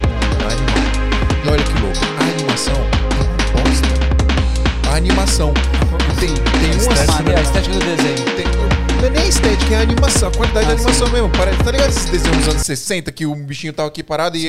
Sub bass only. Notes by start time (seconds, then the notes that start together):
Already playing: A#1
0.40 D#1
0.58 G#1
1.48 G#1
1.84 D#1
2.67 G#1
3.65 C2
4.38 A#1
5.46 C2
6.18 F1
6.36 A#1
7.27 A#1
7.63 F1
8.45 A#1
9.61 C#2
10.16 G#1
11.24 A#1
11.97 D#1
12.15 G#1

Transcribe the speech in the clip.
Não, ainda É não. animal. E olha que louco. A animação é uma bosta. A animação. A, co- Tem, assim, tem a uma estética a, da maneira- a estética do desenho. tem- não é nem a estética, é a animação, a qualidade da Ah, animação sim. mesmo. Parece, tá ligado esses desenhos dos anos 60 que o bichinho tava aqui parado e